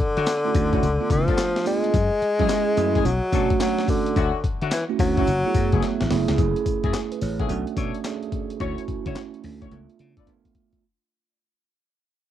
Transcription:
Already playing: tenor saxophone D3
0.17 slap bass D3, horn section C#4 E4 F#4, closed hi-hat
0.27 snare, clap, closed hi-hat, tambourine
0.45 tine electric piano A3 C#4 E4 F#4
0.55 slap bass D2, kick, closed hi-hat, tambourine
0.72 tine electric piano A3 C#4 E4 F#4, horn section C#4 E4 F#4, kick, closed hi-hat
0.83 slap bass C#2, closed hi-hat, tambourine
1.00 tine electric piano A3 B3 D4 F4
1.10 slap bass C#3, tenor saxophone F3, kick, closed hi-hat, tambourine
1.28 horn section B3 D4 F4 A4, kick, closed hi-hat
1.38 snare, clap, closed hi-hat, tambourine
1.56 snare
1.65 tenor saxophone G#3, tine electric piano A3 B3 D4 F4, open hi-hat, tambourine
1.84 closed hi-hat
1.94 slap bass F#2, kick, closed hi-hat, tambourine
2.22 muted slap bass stroke, closed hi-hat
2.39 slap bass F#3, tine electric piano G#3 C#4 E4 G#4, horn section A3 E4 G#4, kick, closed hi-hat
2.49 snare, clap, closed hi-hat, tambourine
2.77 slap bass F#2, tine electric piano A3 C#4 E4 G#4, closed hi-hat, tambourine
2.95 horn section A3 E4 G#4, kick, closed hi-hat
3.05 slap bass B1, tenor saxophone F#3, closed hi-hat, tambourine
3.32 slap bass B2, tine electric piano A3 C#4 D4 F#4, horn section C#4 D4 A4, kick, closed hi-hat, tambourine
3.50 kick, closed hi-hat
3.60 tenor saxophone F#3, tine electric piano A3 C#4 D4 F#4, snare, clap, closed hi-hat, tambourine
3.78 snare
3.88 tenor saxophone D3, kick, open hi-hat, tambourine
4.06 closed hi-hat
4.16 slap bass D2, horn section C#4 E4 F#4, kick, closed hi-hat, tambourine
4.44 muted slap bass stroke, kick, closed hi-hat
4.61 slap bass D3, horn section C#4 E4 F#4, closed hi-hat
4.71 tenor saxophone E3, snare, clap, closed hi-hat, tambourine
4.89 tine electric piano A3 C#4 E4 F#4
4.99 slap bass D2, tenor saxophone F#3, kick, open hi-hat, tambourine
5.17 tine electric piano A3 C#4 E4 F#4, horn section C#4 E4 F#4, kick, closed hi-hat
5.27 slap bass F#1, closed hi-hat, tambourine
5.45 tine electric piano A3 B3 E4 G#4
5.55 slap bass F#2, kick, closed hi-hat, tambourine
5.72 slap bass F#1, horn section A3 B3 E4 G#4, kick, closed hi-hat
5.82 tine electric piano E5, snare, closed hi-hat
6.01 slap bass A1, snare
6.10 slap bass F#1, tine electric piano A3 B3 E4 G#4, snare, open hi-hat
6.28 slap bass C#2, snare, closed hi-hat
6.38 slap bass F#1, tine electric piano A3 C#4 E4 G#4, kick, closed hi-hat, tambourine
6.56 closed hi-hat
6.66 muted slap bass stroke, kick, closed hi-hat, tambourine
6.83 slap bass F#2, horn section A3 E4 G#4, kick, closed hi-hat
6.94 snare, clap, closed hi-hat, tambourine
7.12 tine electric piano B4, closed hi-hat
7.21 slap bass A1, tine electric piano E4 C#5, open hi-hat, tambourine
7.39 horn section A3 E4 G#4, tine electric piano A4 F#5, kick, closed hi-hat
7.49 slap bass B1, tine electric piano A3 C#4 D4 F#4, closed hi-hat, tambourine
7.67 closed hi-hat
7.77 slap bass B2, horn section D4 A4 C#5, kick, closed hi-hat, tambourine
7.95 closed hi-hat
8.04 tine electric piano A3 C#4 D4 G#4, snare, clap, closed hi-hat, tambourine
8.23 closed hi-hat
8.32 kick, closed hi-hat
8.50 closed hi-hat
8.60 slap bass D2, tine electric piano A3 C#4 E4 F#4, horn section E4 F#4 C#5, kick, closed hi-hat
8.78 closed hi-hat
8.88 muted slap bass stroke, kick, closed hi-hat
9.06 slap bass D3, horn section E4 F#4 C#5, kick, closed hi-hat
9.16 tine electric piano A3 C#4 E4 F#4, snare, clap, closed hi-hat
9.34 closed hi-hat
9.44 slap bass D2, open hi-hat
9.61 horn section E4 F#4 C#5, kick, closed hi-hat
9.71 slap bass C#2, tine electric piano A3 B3 D4 F4, closed hi-hat
9.89 closed hi-hat
9.99 slap bass C#3, closed hi-hat
10.17 horn section F4 A4 B4 D5, kick, closed hi-hat
10.27 tine electric piano A3 B3 D4 F4, kick, closed hi-hat
10.45 kick, closed hi-hat
10.55 kick, closed hi-hat
10.73 kick, closed hi-hat

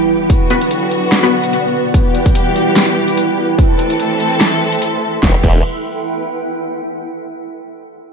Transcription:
Already playing: string section E3 G3 B3 G4, ambient pad E4 B4 G5, impact
0.30 string section D3 F#3 F#4, ambient pad B3, kick, closed hi-hat
0.34 ambient pad F#4
0.41 ambient pad D5
0.50 synth stab B3 F#4 B4, closed hi-hat
0.61 closed hi-hat
0.71 closed hi-hat
0.91 closed hi-hat
1.12 snare, closed hi-hat
1.23 synth stab B3 F#4 B4
1.44 closed hi-hat
1.53 closed hi-hat
1.94 string section E3 G3 G4, ambient pad E4, kick, closed hi-hat
2.15 closed hi-hat
2.26 kick, closed hi-hat
2.35 ambient pad G5, closed hi-hat
2.56 closed hi-hat
2.76 snare, closed hi-hat
3.08 closed hi-hat
3.17 closed hi-hat
3.58 string section E3 A3 C4 A4, ambient pad A4, kick, closed hi-hat
3.72 ambient pad E5
3.79 closed hi-hat
3.87 ambient pad C6, closed hi-hat
4.00 closed hi-hat
4.20 closed hi-hat
4.41 snare, closed hi-hat
4.72 closed hi-hat
4.82 closed hi-hat
5.23 wobble bass E1, string section E3 G3 B3 G4, ambient pad E4, kick, snare
5.30 ambient pad B4
5.36 ambient pad F#5
5.42 wobble bass E1, ambient pad G5, kick, crash

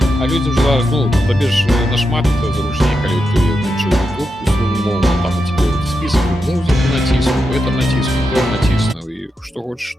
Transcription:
0.01 picked electric bass C2, overdriven electric guitar C3, lead electric guitar D5, kick, closed hi-hat
0.28 closed hi-hat
0.56 picked electric bass A#1, overdriven electric guitar A#2, kick, snare, closed hi-hat
0.85 closed hi-hat
1.12 picked electric bass G1, overdriven electric guitar G2, lead electric guitar A5, kick, closed hi-hat
1.40 closed hi-hat
1.68 picked electric bass A#1, overdriven electric guitar A#2, kick, snare, closed hi-hat
1.97 closed hi-hat
2.24 picked electric bass D2, overdriven electric guitar D3, lead electric guitar D5, kick, closed hi-hat
2.53 closed hi-hat
2.80 picked electric bass D2, overdriven electric guitar D3, lead electric guitar B4, kick, snare, closed hi-hat
3.07 picked electric bass G#2, overdriven electric guitar G#3, closed hi-hat
3.36 lead electric guitar B4, kick, closed hi-hat
3.63 picked electric bass G2, overdriven electric guitar G3, lead electric guitar A4, closed hi-hat
3.91 lead electric guitar A4, kick, snare, closed hi-hat
4.19 closed hi-hat
4.46 picked electric bass G2, overdriven electric guitar G3, lead electric guitar D5, kick, closed hi-hat
4.75 closed hi-hat
5.02 picked electric bass F2, overdriven electric guitar F3, kick, snare, closed hi-hat
5.30 closed hi-hat
5.58 picked electric bass D2, overdriven electric guitar D3, kick, closed hi-hat
5.85 closed hi-hat
6.14 picked electric bass F2, overdriven electric guitar F3, kick, snare, closed hi-hat
6.42 closed hi-hat
6.68 picked electric bass C2, overdriven electric guitar C3 G3 C4 D#4, kick, crash
6.97 picked electric bass C2, overdriven electric guitar G4, closed hi-hat
7.11 kick
7.24 picked electric bass C2, overdriven electric guitar G3, snare, closed hi-hat
7.51 picked electric bass C2, overdriven electric guitar C4, lead electric guitar C5, closed hi-hat
7.65 lead electric guitar D5
7.80 picked electric bass C2, overdriven electric guitar D#3, lead electric guitar D#5, closed hi-hat
8.06 picked electric bass C2, overdriven electric guitar C3 G3 C4 D#4, lead electric guitar G5, closed hi-hat
8.33 picked electric bass B1, overdriven electric guitar C3 D#3 G3 C4 D#4, lead electric guitar E5, snare, closed hi-hat
8.61 picked electric bass A1, overdriven electric guitar A2 E3 A3 C4 E4, kick, closed hi-hat
8.90 picked electric bass A1, overdriven electric guitar A2, lead electric guitar E5, closed hi-hat

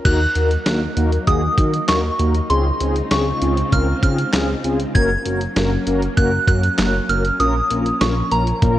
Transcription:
0.05 analog synth bass D#2, string machine F#3 A#3 D#4, analog polysynth A#3 D#4 F#4 A#4, synth bell F#6, kick, closed hi-hat, crash
0.35 analog synth bass D#2, analog polysynth A#3 D#4 F#4 A#4, closed hi-hat
0.51 closed hi-hat
0.66 analog synth bass D#2, analog polysynth A#3 D#4 F#4 A#4, snare, closed hi-hat
0.97 analog synth bass D#2, analog polysynth A#3 D#4 F#4 A#4, closed hi-hat
1.12 closed hi-hat
1.27 analog synth bass D#2, analog polysynth A#3 D#4 F#4 G#4, synth bell D#6, kick, closed hi-hat
1.58 analog synth bass D#3, analog polysynth A#3 D#4 F#4 A#4, kick, closed hi-hat
1.74 closed hi-hat
1.88 analog synth bass D#2, analog polysynth A#3 D#4 F#4 A#4, synth bell C#6, snare, clap, closed hi-hat
2.19 analog synth bass D#2, analog polysynth A#3 D#4 F#4 A#4, closed hi-hat
2.34 closed hi-hat
2.50 analog synth bass C#2, string machine C#3 G#3 C4 F4, analog polysynth C4 C#4 F4 G#4, synth bell C6, closed hi-hat
2.80 analog synth bass C#2, analog polysynth C4 C#4 F4 G#4, closed hi-hat
2.96 closed hi-hat
3.11 analog synth bass C#2, analog polysynth C4 C#4 F4 G#4, synth bell C#6, snare, closed hi-hat
3.42 analog synth bass C#2, analog polysynth C4 C#4 F4 G#4, closed hi-hat
3.57 closed hi-hat
3.72 analog synth bass C#2, analog polysynth C4 C#4 F4 A#4, synth bell F6, kick, closed hi-hat
4.03 analog synth bass C#3, analog polysynth C4 C#4 F4 G#4, synth bell F6, kick, closed hi-hat
4.19 closed hi-hat
4.33 analog synth bass C#2, analog polysynth C4 C#4 F4 G#4, snare, clap, closed hi-hat
4.64 analog synth bass C#2, analog polysynth C4 C#4 F4 G#4, closed hi-hat
4.80 closed hi-hat
4.95 analog synth bass F#1, string machine F#3 A#3 C#4, analog polysynth A#3 C#4 F#4 A#4, synth bell G#6, kick, closed hi-hat
5.25 analog synth bass F#1, analog polysynth A#3 C#4 F#4 A#4, closed hi-hat
5.41 closed hi-hat
5.56 analog synth bass F#1, analog polysynth A#3 C#4 F#4 A#4, snare, closed hi-hat
5.87 analog synth bass F#1, analog polysynth A#3 C#4 F#4 A#4, closed hi-hat
6.02 closed hi-hat
6.17 analog synth bass F#1, analog polysynth A#3 C#4 F#4 A#4, synth bell F#6, kick, closed hi-hat
6.48 analog synth bass F#2, analog polysynth A#3 C#4 F#4 A#4, synth bell F#6, kick, closed hi-hat
6.64 closed hi-hat
6.78 analog synth bass F#1, analog polysynth A#3 C#4 F#4 A#4, snare, clap, closed hi-hat
7.09 analog synth bass F#1, analog polysynth A#3 C#4 F#4 A#4, synth bell F6, closed hi-hat
7.25 closed hi-hat
7.40 analog synth bass A#1, string machine F3 A#3, analog polysynth A#3 C#4 F4 A#4, synth bell D#6, closed hi-hat
7.70 analog synth bass A#1, analog polysynth A#3 C#4 F4 A#4, closed hi-hat
7.86 closed hi-hat
8.01 analog synth bass A#1, analog polysynth A#3 C#4 F4 A#4, synth bell C#6, snare, closed hi-hat
8.31 analog synth bass A#1, analog polysynth A#3 C#4 F4 A#4, synth bell A#5, closed hi-hat
8.47 closed hi-hat
8.62 analog synth bass A#1, analog polysynth A#3 C#4 F4 A#4, kick, closed hi-hat

